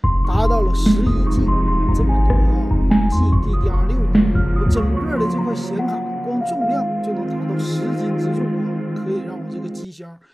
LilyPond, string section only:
\new Staff \with { instrumentName = "String section" } { \clef bass \time 4/4 \key f \phrygian \tempo 4 = 146 <c f aes ees'>1~ | <c f aes ees'>1 | <des f ges bes>1~ | <des f ges bes>1 |
<ees aes c' f'>1~ | <ees aes c' f'>1 | }